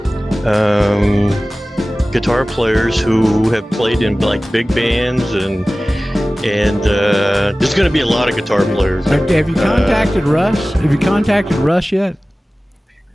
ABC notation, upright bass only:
X:1
M:4/4
L:1/8
Q:"Swing" 1/4=123
K:F
V:1 name="Upright bass" clef=bass
F,,,2 E,,, G,,, F,,,2 E,,, F,,, | G,,,2 E,,, G,,, F,,,2 D,,2 | C,,2 E,, C,, B,,,2 D,, G,,, | F,,,2 A,,, B,,, D,,2 C,,2 |
F,,,2 A,,, G,,, F,,,2 G,,, F,,, | G,,,2 F,,, B,,, A,,,2 G,,, G,,, |]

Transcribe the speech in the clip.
um, guitar players who have played in like big bands and and uh, there's going to be a lot of guitar players. Uh, there. Have you Uh, contacted Russ? Have you contacted Russ yet?